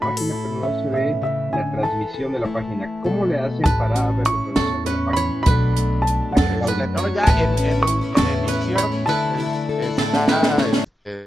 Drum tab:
HH |------------|------------|x-x-x-x-x-x-|x-x-x-x-x-x-|
SD |------------|------------|------o-----|------o-----|
BD |------------|------------|o-----------|o-----o-----|

HH |x-x-x-x-x-x-|------------|
SD |------o-----|------oooooo|
BD |o-----------|------------|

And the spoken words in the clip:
página, pero no se ve la transmisión de la página. ¿Cómo le hacen para ver la transmisión de la página? Este, no, ya en, en, un, en emisión está, este,